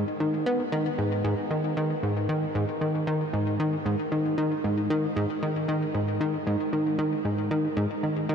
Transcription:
analog synth bass
0.20 D#3
0.46 B3
0.72 D#3
0.98 G#2
1.24 G#2
1.51 D#3
1.77 D#3
2.03 G#2
2.29 D#3
2.55 G#2
2.81 D#3
3.07 D#3
3.33 G#2
3.60 D#3
3.86 G#2
4.12 D#3
4.38 D#3
4.64 G#2
4.90 D#3
5.16 G#2
5.43 D#3
5.68 D#3
5.95 G#2
6.21 D#3
6.47 G#2
6.73 D#3
6.99 D#3
7.25 G#2
7.51 D#3
7.77 G#2
8.03 D#3
8.29 D#3

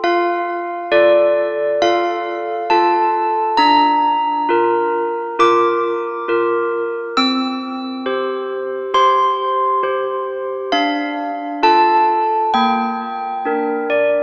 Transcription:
handbells
0.04 F4 F5
0.92 F4 A4 D5
1.82 F4 A4 F5
2.70 F4 A4 A5
3.57 D4 A#5
4.49 F4 A#4
5.39 F4 A#4 D6
6.28 F4 A#4
7.17 C4 E6
8.06 G4 C5
8.94 G4 C5 C6
9.83 G4 C5
10.72 D4 F5
11.63 F4 A4 A5
12.54 A#3 G5
13.45 D4 A#4
13.90 D5

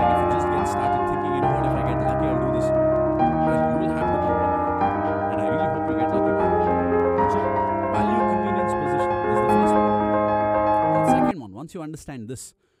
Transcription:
grand piano
Already playing: F2 F4 G#5
0.02 D4 F5
0.17 F4
0.31 G#5
0.44 F4
0.58 G2 G#5
0.71 F4
0.85 F5
0.99 F4
1.14 G#5
1.27 F4
1.43 C2 G5
1.60 D#4
1.75 G2 D#5
1.89 D#4
2.04 G5
2.19 D#4
2.32 F4
2.47 D#4
2.62 D#5
2.76 D#4
2.92 F4
3.06 D#4
3.19 D#2 G5
3.33 D#4
3.46 D#4 A#4
3.61 G5
3.75 D#4
3.90 A#4
4.01 F2 G#5
4.13 D4
4.28 D4 A#4
4.42 G#5
4.53 D4
4.67 A#4
4.81 G2 G5
4.94 D#4
5.07 A#4
5.21 G5
5.33 D#4
5.48 A#4
5.60 G5
5.74 D#4
5.88 D#4 A#4
6.00 G5
6.12 G3 D#4
6.26 A#4
6.40 F2 G#5
6.52 G#4
6.66 C4 C5
6.79 G#5
6.92 G#4
7.05 C5
7.18 G2 A#5
7.32 E4
7.44 C5
7.56 A#5
7.69 E4
7.83 C5
7.94 G#2 G#5
8.07 F4
8.20 C5
8.33 G#5
8.47 F4
8.58 C5
8.73 G#5
8.85 F4
8.99 C5
9.10 G#5
9.24 G#3 F4
9.36 C5
9.49 G#2 G#5
9.63 D#4
9.76 C5
9.87 G#5
10.00 D#4
10.14 C5
10.28 G#5
10.40 D#4
10.54 D#4 C5
10.66 G#5
10.82 D#3 D#4
10.95 C5
11.07 B2 G5
11.21 D4

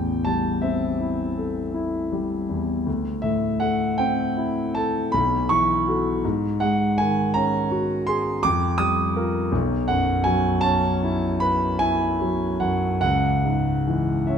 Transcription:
grand piano
Already playing: A1 E2 G5
0.25 G3 A5
0.62 C4 E5
1.00 E4
1.38 A4
1.74 E4
2.12 G3
2.49 E2
2.86 D2
3.22 A2 E5
3.60 A3 F#5
3.98 C4 G5
4.37 E4
4.75 A4 A5
5.12 B1 B5
5.49 E3 C#6
5.87 F#4 A4
6.25 G#2
6.60 G#3 F#5
6.98 D#3 G#5
7.34 C#4 A#5
7.71 F#4
8.07 G#4 C6
8.43 F2 D6
8.78 G3 D#6
9.16 F4 A#4
9.52 B1
9.88 F#2 F#5
10.24 F#3 G#5
10.61 C#4 A5
11.03 E4
11.40 B4 B5
11.79 E4 G#5
12.21 F#3
12.60 F#2 F#5
13.01 C#2 F#5
13.44 G#2
13.87 E3
14.27 C#4 E5

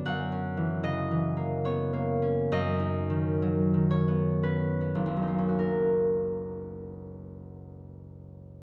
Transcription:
harp
Already playing: F#3
0.05 F#2 F#5
0.32 C#4
0.57 E3
0.83 C#3 D#5
1.11 E3
1.37 A#3
1.65 B3 C#5
1.93 A#3
2.22 C#4
2.52 F#2 D#5
2.79 D#4
3.10 D#3
3.42 F#3
3.74 D#3
3.91 C#5
4.08 B3
4.43 C#4 B4
4.81 B3
4.95 F#1
5.06 C#2
5.17 F#3
5.22 D#4
5.28 A#3
5.38 C#4
5.49 F#4
5.59 A#4

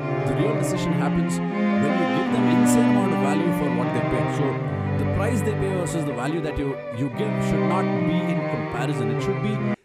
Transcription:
cello
Already playing: C3 D3
0.00 F4
0.18 G#4
0.38 D#4 C5
0.56 D5
0.74 F3 D4 C5
0.93 G#4
1.13 C4 F4
1.32 G#4
1.51 G#3 F4 C5
1.71 D5
1.89 C4 C5
2.08 G#4
2.26 B2 B3 D4 G4
2.46 B4
2.64 D5
2.85 B4
3.02 G3 G4
3.07 D4
3.24 B4
3.40 F3 D5
3.62 B4
3.81 C3 D#3 D#4 G4
4.03 C5
4.23 C4 G4
4.44 C5
4.65 G2 D3 B3 G4
4.86 B4
5.06 D5
5.27 B4
5.49 G4
5.69 B4
5.89 D5
6.11 B4
6.30 G4
6.49 B4
6.72 D5
6.94 B4
7.13 C3 G3 D#4
7.35 G4
7.57 C5
7.80 G4
7.96 F3 D#4
8.20 G4
8.38 D#3 C5
8.58 G4
8.76 D3 D#4 G4
8.98 G4
9.18 C3 C5
9.37 G4
9.59 B2 G#3 F4
9.64 B3

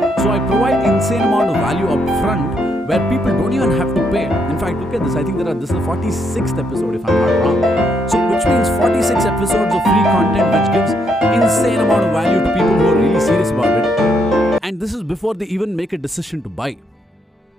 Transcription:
grand piano
0.02 E5
0.17 C2 C3
0.51 A#3 C4 G4 G5
0.72 E5
0.85 G1 G2 E5
1.20 A#3 C4 G4 G5
1.40 E5
1.54 F1 F2 F5
1.88 A3 C4 F4
2.07 G5
2.23 C2 C3
2.57 A3 C4 F4 F5
2.92 G1 G2 E5
3.26 G3 B3 F4 D5
3.61 C2 C3 C5
3.96 G3 A#3 E4 D5
4.16 E5
4.30 F1 F2 F5
4.65 F3 A3 F4
5.01 C2 C3
5.35 F3 A3 F4
5.69 F1 F2
6.05 F3 A3 F4
6.39 C2 C3
6.74 F3 A3 F4
7.08 F2 A3 A4 C5
7.28 A#4 D5
7.43 F3 A3 F4
7.63 C5 E5
7.77 C2 C5 F5
8.12 F3 A3 F4 F5 A5
8.32 D5 F5
8.46 F2 A3 C5 F5
8.81 F3 A3 F4 C5 E5
9.02 D5 F5
9.15 C2 F5 A5
9.50 F3 A3 F4 D5 F5
9.71 F5 A5
9.85 G2 G5 A#5
10.04 E5 G5
10.19 A#3 E4
10.39 C5 E5
10.52 G2 E5 G5
10.73 D5 F5
10.88 A#3 E4
11.07 E5 G5
11.21 A2 C5 F5
11.41 C5 E5
11.56 A3 C4 F4
11.77 A#4 D5
11.90 A2 C5 E5
12.25 A3 C4 F4 D5 F5
12.45 D5 F5
12.59 D2 F3 F4 A4
12.79 G4 A#4
12.94 A3 D4 F4
13.14 A4 C5
13.27 A2 A4 D5
13.63 A3 D4 F4 D5 F5
13.84 A#4 D5
13.97 D2 F3 A4 D5
14.31 A3 D4 F4 A4 C5
14.52 A#4 D5

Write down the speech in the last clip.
so i provide insane amount of value up front where people don't even have to pay in fact look at this i think there are this is the 46th episode if i'm not wrong so which means 46 episodes of free content which gives insane amount of value to people who are really serious about it and this is before they even make a decision to buy